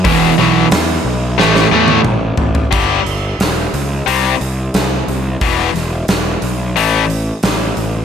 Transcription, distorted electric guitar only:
0.05 0.32 E2 medium
0.05 0.32 B2 loud
0.05 0.32 E3 medium
0.38 0.65 E2 medium
0.38 0.66 B2 medium
0.38 0.66 E3 medium
1.38 1.66 A2 loud
1.38 1.66 E3 loud
1.38 1.66 A3 loud
1.72 1.99 A2 medium
1.72 1.99 E3 loud
1.72 2.00 A3 medium
2.71 2.99 G2 medium
2.71 2.99 D3 medium
2.71 3.00 G3 medium
4.06 4.34 C3 medium
4.06 4.34 G3 medium
4.06 4.34 C4 medium
5.42 5.69 E2 medium
5.42 5.69 B2 medium
5.42 5.69 E3 medium
6.76 7.03 A2 medium
6.76 7.04 E3 medium
6.76 7.04 A3 medium

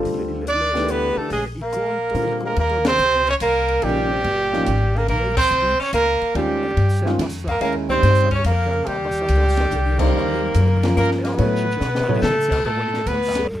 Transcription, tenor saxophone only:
0.48 0.91 D4 medium
0.90 1.19 B3 medium
1.18 1.31 A3 medium
1.33 1.45 G#3 medium
1.62 2.41 A#3 medium
2.45 2.57 A#3 medium
2.59 2.84 A#3 medium
2.88 3.26 C4 medium
3.28 3.34 C#4 medium
3.42 3.85 A#3 medium
3.84 4.97 G3 medium
4.96 5.09 A#3 medium
5.09 5.36 A#3 medium
5.37 5.76 C4 medium
5.80 5.92 C#4 medium
5.94 6.32 A#3 medium
6.35 7.11 G3 medium
7.48 7.60 A#3 medium
7.61 7.74 A#3 medium
7.90 8.29 C4 medium
8.31 8.44 C#4 medium
8.46 8.90 A#3 medium
8.88 10.00 G3 medium
9.99 10.96 A#3 medium
10.97 11.10 A#3 medium
11.25 12.18 B3 medium
12.22 12.61 A3 medium
12.65 13.08 A3 medium
13.07 13.48 B3 medium

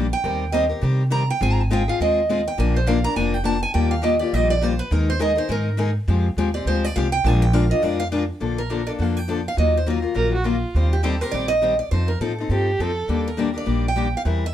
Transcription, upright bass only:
0.00 0.13 A#1 medium
0.24 0.71 D#2 loud
0.82 1.29 C3 medium
1.41 1.88 G#1 loud
2.00 2.47 D#2 medium
2.58 3.05 A#1 medium
3.16 3.63 F1 medium
3.75 4.21 D#2 loud
4.33 4.79 A#1 medium
4.91 5.38 D#2 loud
5.49 5.96 G#2 medium
6.08 6.31 F2 loud
6.37 6.62 D#2 medium
6.66 6.91 D2 medium
6.96 7.20 C2 medium
7.24 7.71 A#1 loud
7.83 8.29 F2 medium
8.41 8.88 A#1 medium
8.99 9.46 F2 medium
9.57 10.04 D#2 medium
10.16 10.63 A#1 medium
10.75 11.21 D#2 medium
11.33 11.80 A#1 medium
11.92 12.15 F2 medium
12.20 12.45 A2 medium
12.49 12.74 G2 medium
12.79 13.04 F2 medium
13.09 13.55 D#2 medium
13.67 14.13 A#1 medium
14.25 14.54 E2 medium

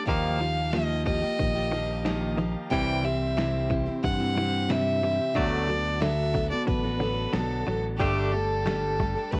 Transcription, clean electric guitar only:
0.08 0.39 D#3 medium
0.08 0.39 F3 medium
0.08 0.39 A#3 medium
0.41 0.70 D#3 medium
0.41 0.71 F3 medium
0.74 1.03 D#3 medium
0.74 1.04 F3 medium
1.06 1.36 D#3 medium
1.06 1.36 F3 medium
1.39 1.69 D#3 medium
1.39 1.69 F3 medium
1.71 2.02 D#3 medium
1.71 2.02 F3 medium
2.05 2.35 D#3 medium
2.05 2.35 F3 medium
2.37 2.68 D#3 medium
2.37 2.68 F3 medium
2.71 3.03 C3 medium
2.71 3.03 E3 medium
2.71 3.03 G3 medium
3.05 3.35 C3 medium
3.05 3.35 E3 medium
3.37 3.67 C3 medium
3.37 3.68 E3 medium
3.70 4.00 C3 medium
3.70 4.00 E3 medium
4.04 4.34 C3 medium
4.04 4.34 E3 medium
4.38 4.67 C3 medium
4.38 4.67 E3 medium
4.71 5.00 C3 medium
4.71 5.00 E3 medium
5.03 5.33 C3 medium
5.03 5.33 E3 medium
5.35 5.66 D3 medium
5.35 5.67 F#3 medium
5.35 5.67 A3 medium
5.69 5.99 D3 medium
5.69 5.99 F#3 medium
6.02 6.32 D3 medium
6.02 6.32 F#3 medium
6.34 6.64 D3 medium
6.34 6.65 F#3 medium
6.67 6.97 D3 medium
6.67 6.97 F#3 medium
7.00 7.30 D3 medium
7.00 7.30 F#3 medium
7.33 7.63 D3 medium
7.33 7.63 F#3 medium
7.67 7.97 D3 medium
7.67 7.97 F#3 medium
8.00 8.31 G3 medium
8.00 8.31 A3 medium
8.00 8.31 D4 medium
8.33 8.63 G3 medium
8.33 8.63 A3 medium
8.66 8.96 G3 medium
8.66 8.96 A3 medium
9.00 9.29 G3 medium
9.00 9.29 A3 medium
9.33 9.39 G3 medium
9.33 9.39 A3 medium

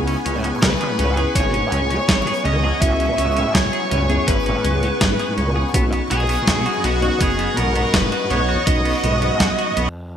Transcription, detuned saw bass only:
0.00 0.16 C#2 loud
0.26 0.52 C#2 medium
0.62 0.76 C#2 loud
0.99 1.26 C#2 loud
1.35 1.62 G#1 loud
1.72 1.99 C#2 medium
2.09 2.22 G#1 loud
2.45 2.72 C#2 medium
2.82 3.08 C#2 loud
3.18 3.45 C#2 medium
3.55 3.68 C#2 loud
3.92 4.18 C#2 loud
4.28 4.55 G#1 loud
4.64 4.91 C#2 medium
5.01 5.14 G#1 medium
5.38 5.64 C#2 medium
5.74 6.01 B1 loud
6.11 6.38 B1 medium
6.47 6.61 B1 loud
6.84 7.11 B1 loud
7.21 7.47 F#1 loud
7.57 7.84 B1 medium
7.94 8.07 F#1 medium
8.30 8.57 B1 medium
8.67 8.94 B1 loud
9.03 9.30 B1 medium
9.40 9.53 B1 loud
9.77 9.89 B1 loud

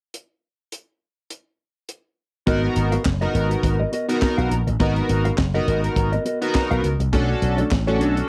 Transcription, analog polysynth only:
2.47 2.95 B3 loud
2.47 2.95 D#4 medium
2.47 2.95 F#4 medium
2.47 2.95 A#4 loud
3.21 3.77 B3 medium
3.21 3.78 D#4 medium
3.21 3.78 F#4 medium
3.21 3.78 A#4 medium
4.09 4.54 B3 medium
4.09 4.54 D#4 medium
4.09 4.54 F#4 medium
4.09 4.55 A#4 loud
4.79 5.28 B3 medium
4.79 5.28 D#4 medium
4.79 5.28 F#4 medium
4.79 5.28 A#4 loud
5.54 6.10 B3 medium
5.54 6.10 D#4 medium
5.54 6.11 F#4 medium
5.54 6.11 A#4 medium
6.41 6.87 B3 loud
6.41 6.87 D#4 medium
6.41 6.87 F#4 medium
6.41 6.88 A#4 loud
7.13 7.61 C#4 medium
7.13 7.61 D4 medium
7.13 7.61 F#4 medium
7.13 7.61 A4 loud
7.87 8.28 C#4 medium
7.87 8.28 D4 medium
7.87 8.28 F#4 medium
7.87 8.28 A4 medium

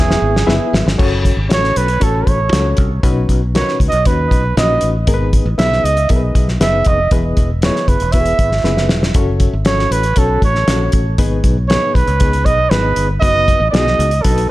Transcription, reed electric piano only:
0.00 0.34 B3 medium
0.00 0.34 E4 medium
0.00 0.34 G#4 medium
0.00 0.34 B4 medium
0.00 0.34 E5 medium
0.47 0.85 B3 medium
0.47 0.85 E4 medium
0.47 0.85 G#4 medium
0.47 0.85 B4 medium
0.47 0.85 E5 medium
0.98 1.36 C#4 medium
0.98 1.36 F#4 medium
0.98 1.36 A4 medium
0.98 1.36 C#5 medium
1.49 1.87 C#4 medium
1.49 1.87 F#4 medium
1.49 1.56 G#4 soft
1.49 1.87 C#5 medium
1.55 1.90 A4 medium
2.00 2.38 C#4 medium
2.00 2.38 F#4 medium
2.00 2.38 A4 medium
2.00 2.39 C#5 medium
2.52 2.90 C#4 medium
2.52 2.90 F#4 medium
2.52 2.90 A4 medium
2.52 2.90 C#5 medium
3.03 3.76 B2 medium
3.03 3.41 C#4 medium
3.03 3.41 D#4 medium
3.03 3.41 F#4 medium
3.03 3.41 B4 medium
3.55 3.92 C#4 medium
3.55 3.93 D#4 medium
3.55 3.92 F#4 medium
3.55 3.61 A#4 medium
3.61 3.96 B4 medium
4.06 4.43 C#4 medium
4.06 4.44 D#4 medium
4.06 4.44 F#4 medium
4.06 4.44 B4 medium
4.57 4.94 C#4 medium
4.57 4.95 D#4 medium
4.57 4.95 F#4 medium
4.57 4.95 B4 medium
5.07 5.80 G#2 medium
5.07 5.45 B3 medium
5.07 5.45 D#4 medium
5.07 5.45 G#4 medium
5.07 5.14 A#4 medium
5.14 5.48 B4 medium
5.58 5.96 B3 medium
5.58 5.96 D#4 medium
5.58 5.96 G#4 medium
5.58 5.96 B4 medium
6.09 6.47 B3 medium
6.09 6.47 D#4 medium
6.09 6.47 G#4 medium
6.09 6.16 A#4 medium
6.16 6.50 B4 medium
6.60 6.98 B3 medium
6.60 6.98 D#4 medium
6.60 6.98 G#4 medium
6.60 6.98 B4 medium
7.12 7.84 E3 medium
7.12 7.49 B3 medium
7.12 7.49 E4 medium
7.12 7.49 G#4 medium
7.12 7.49 B4 medium
7.63 8.00 B3 medium
7.63 8.00 E4 medium
7.63 8.00 G#4 medium
7.63 8.00 B4 medium
8.14 8.51 B3 medium
8.14 8.51 E4 medium
8.14 8.20 F#4 medium
8.14 8.51 B4 medium
8.21 8.54 G#4 medium
8.64 9.02 B3 medium
8.64 9.02 E4 medium
8.64 9.02 G#4 medium
8.64 9.02 B4 medium
9.15 9.53 C#4 medium
9.15 9.53 F#4 medium
9.15 9.53 A4 medium
9.15 9.53 C#5 medium
9.66 10.04 C#4 medium
9.66 10.03 F#4 medium
9.66 10.04 A4 medium
9.66 10.04 C#5 medium
10.17 10.54 C#4 medium
10.17 10.54 F#4 medium
10.17 10.54 A4 medium
10.17 10.54 C#5 medium
10.68 11.05 C#4 medium
10.68 11.05 F#4 medium
10.68 11.05 A4 medium
10.68 11.06 C#5 medium
11.19 11.91 G#2 medium
11.19 11.56 B3 medium
11.19 11.56 D#4 medium
11.19 11.57 G#4 medium
11.19 11.56 B4 medium
11.70 12.07 B3 medium
11.70 12.07 D#4 medium
11.70 12.07 G#4 medium
11.70 12.07 B4 medium
12.21 12.58 B3 medium
12.21 12.58 D#4 medium
12.21 12.58 G#4 medium
12.21 12.58 B4 medium
12.72 13.09 B3 medium
12.72 13.09 D#4 medium
12.72 13.09 G#4 medium
12.72 13.09 B4 medium
13.21 13.59 B3 medium
13.21 13.59 D#4 medium
13.21 13.60 F#4 medium
13.21 13.60 B4 medium
13.72 14.10 B3 medium
13.72 14.10 D#4 medium
13.72 14.10 F#4 medium
13.72 14.11 G#4 medium
14.24 14.50 B3 medium
14.24 14.30 D4 medium
14.24 14.50 F#4 medium
14.24 14.50 B4 medium
14.31 14.50 D#4 medium

